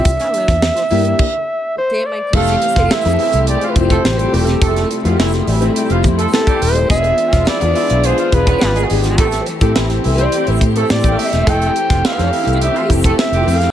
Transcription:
Already playing: C3 E5
0.05 C2 E3 A#3 D4, kick, closed hi-hat
0.20 snare, closed hi-hat
0.34 closed hi-hat
0.48 E2, kick, snare, closed hi-hat
0.62 snare
0.77 snare, closed hi-hat
0.90 G2 A#3 D4 E4 G4, open hi-hat
1.05 closed hi-hat
1.19 kick, crash
1.78 C5
2.06 D5
2.33 F1 C3 E3 G3 A3 C4 G4 A4 F5, kick, crash
2.48 snare, closed hi-hat
2.62 closed hi-hat
2.76 F1 F3 F4, kick, snare, closed hi-hat
2.91 E3 E4 E5, snare
3.04 F2 A3 C4 E4 G#4, snare, closed hi-hat
3.12 A4
3.19 E3 E4, open hi-hat
3.33 C2, closed hi-hat
3.47 G3 G4 D5, closed hi-hat
3.61 F3 F4, closed hi-hat
3.70 B4
3.75 F1 A3 C4 E4 F4 C5, kick, closed hi-hat
3.83 G4
3.90 A3 A4, kick, closed hi-hat
4.04 A1, snare
4.19 G3 G4, closed hi-hat
4.32 E1 A3 C4 E4 G4, open hi-hat
4.40 A4
4.47 snare, closed hi-hat
4.62 F1 A3 E4 A4, kick, closed hi-hat
4.76 snare, closed hi-hat
4.91 closed hi-hat
5.04 F2 F3 A3 C4 E4 F4 F#4, closed hi-hat
5.11 G4
5.19 F1 E3 E4, snare
5.34 snare, closed hi-hat
5.47 A1 E3 E4, open hi-hat
5.60 A3 C4 E4 G4, closed hi-hat
5.76 G3 G4, closed hi-hat
5.90 F1 F3 F4, closed hi-hat
6.04 F2, kick, closed hi-hat
6.18 A3 A4, closed hi-hat
6.32 A3 C4 E4 G4 A4, snare
6.46 G3 G4, kick, closed hi-hat
6.62 D#1 C5, open hi-hat
6.75 closed hi-hat
6.88 E1 E3 G#3 B3 D4 F4 G#4 E5, kick, closed hi-hat
7.04 closed hi-hat
7.18 closed hi-hat
7.32 E1 F3 F4, kick, snare, closed hi-hat
7.46 E3 E4 D5, muted fingered electric bass stroke, snare
7.60 E2 B3 D4 F4 G#4, closed hi-hat
7.75 E3 E4, open hi-hat
7.90 B1, closed hi-hat
8.04 G#3 G#4 C5, closed hi-hat
8.17 F3 F4, closed hi-hat
8.32 E1 B3 D4 F4 G#4 B4, kick, closed hi-hat
8.47 B3 B4, kick, closed hi-hat
8.61 G#1, snare
8.75 G#3 G#4, closed hi-hat
8.84 F#4
8.90 G#1 B3 D4 F4 G4 G#4, open hi-hat
9.04 snare, closed hi-hat
9.18 A1 A3 C4 G4 A4, kick, closed hi-hat
9.32 snare, closed hi-hat
9.46 closed hi-hat
9.60 A2 G3 C4 E4 G4 A4, kick, closed hi-hat
9.75 A1 E3 E4, snare
9.90 snare, closed hi-hat
10.04 C2 E3 E4, open hi-hat
10.17 C4 E4 G4 C5, closed hi-hat
10.32 G3 G4, closed hi-hat
10.47 A1 E3 E4, closed hi-hat
10.61 A2, kick, closed hi-hat
10.76 A3 A4, closed hi-hat
10.90 A2 A#3 E4 G4 A4 D5, snare
10.96 C4
11.03 A1 G3 G4, kick, closed hi-hat
11.19 E5, open hi-hat
11.33 E1, snare, closed hi-hat
11.46 F1 E3 A3 C4 E4 G4 A4 G5, kick, closed hi-hat
11.62 closed hi-hat
11.76 closed hi-hat
11.89 F1 F3 F4, kick, snare, closed hi-hat
12.03 E3 E4 F5, muted fingered electric bass stroke, snare
12.17 F2 E3 C4 G4 A4, snare, closed hi-hat
12.32 E3 E4, open hi-hat
12.47 C2, closed hi-hat
12.61 G3 G4 E5, closed hi-hat
12.76 F3 F4, closed hi-hat
12.89 F1 C4 E4 G4 A4, kick, closed hi-hat
13.04 A3 A4, kick, closed hi-hat
13.19 E5, snare
13.32 F1 G3 G4, closed hi-hat
13.46 F2 C4 E4 G4 G#4 F5, open hi-hat
13.54 A4
13.61 snare, closed hi-hat

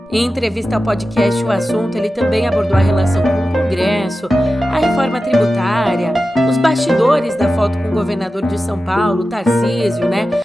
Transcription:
Already playing: D5 A#5 D6
0.12 F2
0.64 A1 A2
1.17 A#2 A#4
1.46 D5
1.57 C5
1.69 F3 A#3 D4 D5
1.99 D5
2.20 F2 C5
2.37 D#5
2.52 D5
2.72 F#1 F#2
2.88 D#5
3.03 F5
3.15 D#5
3.24 F2 D5
3.54 C5
3.79 F3 A3 D#4
4.30 C2 D#5
4.46 D5
4.62 F5
4.73 D#5
4.82 F3 A3 D#4 F5
5.22 D#5
5.33 A#2 D5
5.75 D#5
5.85 F3 A#3 D4 F5
6.03 D#5
6.15 F5
6.35 C3 E5
6.78 D5
6.88 E3 A#3 G4 C5
7.05 A#4
7.18 D5
7.29 C5
7.40 F2 D5
7.91 F3 A#3 F4
8.43 F2
8.96 F3 A3 F4
9.46 A#2 A#4
9.63 C5
9.80 D5
9.90 D#5
10.01 F3 A#3 F4 D5
10.17 C5
10.32 D5

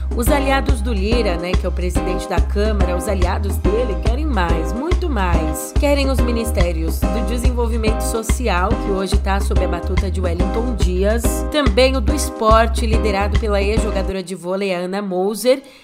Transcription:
Already playing: C2
0.11 muted clean electric guitar stroke, closed hi-hat, high bongo
0.26 A#1 C4 D#4 G4 C5, kick, open hi-hat, low bongo
0.54 closed hi-hat
0.68 C2, kick, closed hi-hat, high bongo
0.96 closed hi-hat
1.11 A#1 C4 D#4 G4 C5, kick, closed hi-hat, high bongo
1.39 closed hi-hat
1.53 C2, kick, cross-stick, closed hi-hat, high bongo
1.81 closed hi-hat
1.95 G1 C4 D#4 G4 C5, kick, closed hi-hat, low bongo
2.23 closed hi-hat
2.37 C2, kick, closed hi-hat, high bongo
2.65 closed hi-hat, high bongo
2.79 C4 D#4 G4 C5, kick, closed hi-hat
3.07 D2, closed hi-hat
3.22 D#2, kick, cross-stick, closed hi-hat
3.49 muted clean electric guitar stroke, closed hi-hat, high bongo
3.65 A#1 C4 D#4 G4 C5, kick, open hi-hat, low bongo
3.91 closed hi-hat
4.05 C2, kick, closed hi-hat, high bongo
4.34 closed hi-hat
4.49 A#1 C4 D#4 G4 C5, kick, closed hi-hat, high bongo
4.76 closed hi-hat
4.91 C2, kick, cross-stick, closed hi-hat, high bongo
5.19 closed hi-hat
5.33 C4 D#4 G4 C5, kick, closed hi-hat, low bongo
5.60 closed hi-hat
5.76 C2, kick, closed hi-hat, high bongo
6.03 closed hi-hat, high bongo
6.18 C4 D#4 G4 C5, kick, closed hi-hat
6.45 D2, closed hi-hat
6.60 C2, kick, cross-stick, closed hi-hat
6.88 muted clean electric guitar stroke, closed hi-hat, high bongo
7.02 A#1 C4 D#4 G4 C5, kick, open hi-hat, low bongo
7.31 closed hi-hat
7.44 C2, kick, closed hi-hat, high bongo
7.73 closed hi-hat
7.86 A#1 C4 D#4 G4 C5, kick, closed hi-hat, high bongo
8.15 closed hi-hat
8.29 C2, kick, cross-stick, closed hi-hat, high bongo
8.57 closed hi-hat
8.71 G1 C4 D#4 G4 C5, kick, open hi-hat, low bongo
8.98 closed hi-hat
9.12 C2, kick, closed hi-hat, high bongo
9.40 closed hi-hat, high bongo
9.56 C4 D#4 G4 C5, kick, closed hi-hat
9.83 D2, closed hi-hat
9.97 D#2, kick, cross-stick, closed hi-hat
10.24 muted clean electric guitar stroke, closed hi-hat, high bongo
10.40 A#1 C4 D#4 G4 C5, kick, cross-stick, open hi-hat, low bongo
10.67 closed hi-hat
10.80 C2, kick, closed hi-hat, high bongo
11.10 closed hi-hat
11.24 A#1 C4 D#4 G4 C5, kick, closed hi-hat, high bongo
11.52 closed hi-hat
11.66 C2, kick, cross-stick, closed hi-hat, high bongo
11.94 closed hi-hat
12.08 C4 D#4 G4 C5, kick, closed hi-hat, low bongo
12.36 closed hi-hat
12.49 C2, kick, closed hi-hat, high bongo
12.78 closed hi-hat, high bongo
12.93 C4 D#4 G4 C5, kick, closed hi-hat
13.20 D2, closed hi-hat
13.35 C2, kick, cross-stick, closed hi-hat
13.61 muted clean electric guitar stroke, closed hi-hat, high bongo
13.77 A#1 C4 D#4 G4 C5, kick, open hi-hat, low bongo
14.04 closed hi-hat

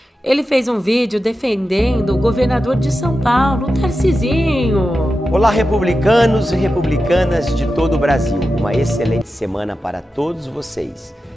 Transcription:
1.79 C2 D#3 C4 G4 D#5, closed hi-hat
1.95 closed hi-hat
2.10 C2, closed hi-hat
2.26 closed hi-hat
2.42 C2, closed hi-hat
2.58 closed hi-hat
2.74 C2, closed hi-hat
2.89 closed hi-hat
3.05 C2, closed hi-hat
3.21 closed hi-hat
3.37 C2, closed hi-hat
3.53 closed hi-hat
3.68 C2, closed hi-hat
3.84 closed hi-hat
4.00 C2, closed hi-hat
4.16 closed hi-hat
4.31 C2, closed hi-hat
4.47 closed hi-hat
4.63 C2, closed hi-hat
4.79 closed hi-hat
4.94 C2, closed hi-hat
5.11 closed hi-hat
5.26 C2, closed hi-hat
5.42 closed hi-hat
5.58 C2, closed hi-hat
5.74 closed hi-hat
5.89 C2, closed hi-hat
6.05 closed hi-hat
6.21 C2, closed hi-hat
6.37 closed hi-hat
6.52 C2, closed hi-hat
6.68 closed hi-hat
6.84 A#1 D3 A#3 F4 D5, closed hi-hat
7.00 closed hi-hat
7.16 A#1, closed hi-hat
7.32 closed hi-hat
7.47 A#1, closed hi-hat
7.63 closed hi-hat
7.79 A#1, closed hi-hat
7.95 closed hi-hat
8.10 A#1, closed hi-hat
8.26 closed hi-hat
8.42 A#1, closed hi-hat
8.58 closed hi-hat
8.73 A#1, closed hi-hat
8.90 closed hi-hat
9.05 A#1, closed hi-hat

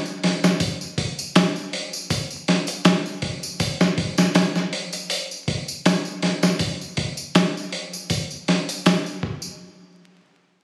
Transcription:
0.06 tambourine
0.23 snare, open hi-hat
0.44 snare, tambourine
0.60 kick, open hi-hat, tambourine
0.81 tambourine
0.98 kick, open hi-hat
1.19 tambourine
1.36 snare, open hi-hat, tambourine
1.56 tambourine
1.73 open hi-hat
1.93 tambourine
2.10 kick, open hi-hat, tambourine
2.31 tambourine
2.48 snare, open hi-hat
2.67 closed hi-hat, tambourine
2.85 snare, open hi-hat, tambourine
3.06 tambourine
3.22 kick, open hi-hat
3.43 tambourine
3.60 kick, open hi-hat, tambourine
3.80 snare, tambourine
3.98 kick, open hi-hat
4.18 snare, tambourine
4.35 snare, open hi-hat, tambourine
4.55 snare, tambourine
4.73 open hi-hat
4.93 closed hi-hat, tambourine
5.10 open hi-hat, tambourine
5.31 tambourine
5.48 kick, open hi-hat
5.68 tambourine
5.86 snare, open hi-hat, tambourine
6.05 tambourine
6.22 snare, open hi-hat
6.43 snare, tambourine
6.59 kick, open hi-hat, tambourine
6.81 tambourine
6.97 kick, open hi-hat
7.17 tambourine
7.35 snare, open hi-hat, tambourine
7.57 tambourine
7.72 open hi-hat
7.93 tambourine
8.10 kick, open hi-hat, tambourine
8.31 tambourine
8.48 snare, open hi-hat
8.69 closed hi-hat, tambourine
8.86 snare, open hi-hat, tambourine
9.06 tambourine
9.23 kick
9.42 tambourine

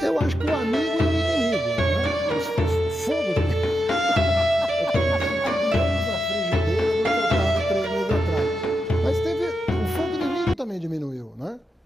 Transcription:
Already playing: G4
0.08 darbuka ka
0.21 frame drum, darbuka dum
0.40 A#4
0.46 A4, darbuka tek, frame drum
0.73 E5, darbuka tek, frame drum
0.99 E5, frame drum, darbuka dum
1.52 D5, darbuka ka
1.78 C#5, frame drum, darbuka dum
2.04 D5, darbuka tek, frame drum
2.30 A#4, darbuka tek, frame drum
2.58 A4, frame drum, darbuka dum
2.85 darbuka ka
3.11 D5, darbuka ka
3.26 darbuka ka
3.36 A4, frame drum, darbuka dum
3.63 darbuka tek, frame drum
3.89 F5, darbuka tek, frame drum
4.16 E5, frame drum, darbuka dum
4.36 D5
4.42 E5
4.68 D5, darbuka ka
4.82 darbuka ka
4.94 C#5, frame drum, darbuka dum
5.20 C#5, darbuka tek, frame drum
5.46 D5, darbuka tek, frame drum
5.71 E5, frame drum, darbuka dum
6.27 darbuka ka
6.40 darbuka ka
6.52 A4, frame drum, darbuka dum
6.79 darbuka tek, frame drum
7.05 F5, darbuka tek, frame drum
7.30 E5, frame drum, darbuka dum
7.56 D5
7.84 A#4, darbuka ka
7.98 darbuka ka
8.09 A4, frame drum, darbuka dum
8.37 darbuka tek, frame drum
8.63 darbuka tek, frame drum
8.90 A4, frame drum, darbuka dum
9.42 A#4
9.57 darbuka ka
9.67 F#4, frame drum, darbuka dum
9.95 darbuka tek, frame drum
10.20 F4, darbuka tek, frame drum
10.47 F#4, frame drum, darbuka dum

